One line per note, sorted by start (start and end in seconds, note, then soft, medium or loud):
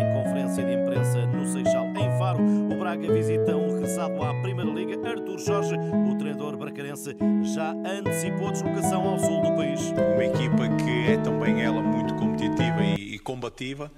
0.00 0.24 A2 soft
0.00 0.57 D#5 medium
0.24 0.92 F#3 soft
0.24 0.92 C#4 soft
0.58 0.94 C#5 medium
0.95 1.31 B2 soft
0.95 1.63 B4 medium
1.33 1.98 F#3 soft
1.33 1.98 D#4 soft
1.66 1.99 E5 medium
2.00 2.35 B2 soft
2.00 2.68 D#5 medium
2.37 3.05 G#3 soft
2.37 3.05 D#4 soft
2.71 3.06 C#5 medium
3.08 3.44 A2 soft
3.08 3.80 A4 medium
3.47 4.18 F#3 soft
3.47 4.18 E4 soft
3.83 4.20 C#5 medium
4.21 4.60 B2 soft
4.21 4.99 B4 medium
4.62 5.43 A3 soft
4.62 5.43 D#4 soft
5.03 5.45 F#4 soft
5.46 5.90 E3 soft
5.46 7.61 G#4 medium
5.92 7.17 G#3 soft
5.92 7.17 E4 soft
7.20 8.02 G#3 soft
7.20 8.03 E4 soft
8.06 10.31 E3 soft
8.06 8.65 B4 medium
8.26 8.84 G3 soft
8.46 8.83 G4 soft
8.65 9.41 E4 soft
8.84 9.22 G3 soft
8.84 9.21 F#5 medium
9.04 9.60 G4 soft
9.23 9.97 G3 soft
9.23 9.94 E5 medium
9.43 9.79 E4 soft
9.61 10.16 G4 soft
9.80 10.35 E4 soft
9.97 10.35 G3 soft
9.97 10.33 C5 medium
10.17 10.35 G4 soft
10.33 12.56 D#3 medium
10.33 11.06 B4 medium
10.52 11.06 A3 soft
10.71 11.27 D#4 soft
10.90 12.03 F#4 soft
11.07 11.45 A3 soft
11.07 11.44 A4 medium
11.28 11.64 D#4 soft
11.46 11.83 A3 soft
11.46 12.55 B4 medium
11.65 12.40 D#4 soft
11.84 12.20 A3 soft
12.04 12.60 F#4 soft
12.22 12.60 A3 soft
12.41 12.60 D#4 soft
12.59 12.96 E3 medium
12.59 12.96 B4 medium
12.78 12.96 G3 soft